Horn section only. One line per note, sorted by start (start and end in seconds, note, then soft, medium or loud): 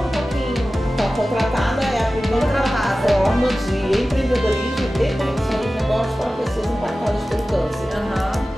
0.00 0.31 B3 loud
0.00 0.10 C4 medium
0.00 0.69 E4 medium
0.00 0.69 G4 medium
0.00 0.31 B4 loud
0.31 0.55 C4 loud
0.31 0.55 C5 loud
0.56 1.79 C4 medium
0.56 1.79 F4 medium
0.56 1.79 A4 medium
0.56 1.79 C5 loud
1.83 2.00 G3 medium
1.83 2.00 G4 medium
2.00 2.42 A3 medium
2.00 2.39 C4 medium
2.00 2.39 F4 medium
2.00 2.42 A4 loud
2.43 2.84 C4 loud
2.43 2.83 F4 medium
2.43 2.84 C5 loud
2.84 3.26 A3 medium
2.84 3.24 C4 medium
2.84 3.24 F4 medium
2.84 3.26 A4 loud
3.25 3.82 G3 loud
3.25 4.07 B3 medium
3.25 4.07 D4 medium
3.25 3.82 G4 loud
4.10 5.33 C4 loud
4.10 5.33 E4 medium
4.10 5.33 G4 medium
4.10 5.33 C5 loud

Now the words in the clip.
um pouquinho. Então, Contratada é a primeira Contratada. plataforma de empreendedorismo e conexões de negócios para pessoas impactadas pelo câncer. Aham.